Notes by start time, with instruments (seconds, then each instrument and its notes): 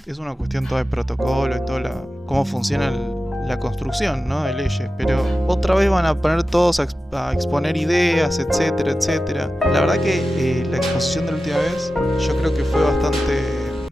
0.40 upright bass C2
1.19 upright piano A#3 F4 G4 C5
1.95 upright bass F2
2.33 upright bass G2
2.72 upright bass G1, upright piano F4
2.76 upright piano A#4
3.32 upright piano G5
3.89 upright piano F5
4.27 upright bass F2
4.45 upright piano D#5
4.65 upright bass G2
5.02 upright bass C2, upright piano G#3 D#4 F4 C5
7.32 upright bass F2, upright piano F4 G#4 C5
7.93 upright piano G5
8.12 upright piano A#4
8.48 upright bass F#2, upright piano C5 F5
8.54 upright piano D#4 G#4
9.08 upright piano D#5
9.61 upright bass F2, upright piano C3 F3 D#4 D#5
9.66 upright piano G#4 C5, brush sweep
10.78 upright piano C#5, brush sweep, snare, hi-hat pedal
11.55 upright piano C5
11.96 upright bass C2, upright piano A#4, brush sweep
12.00 upright piano D#4
12.72 upright piano C4 G#4 G5
12.77 upright piano C4 D#4
13.13 brush sweep, snare, hi-hat pedal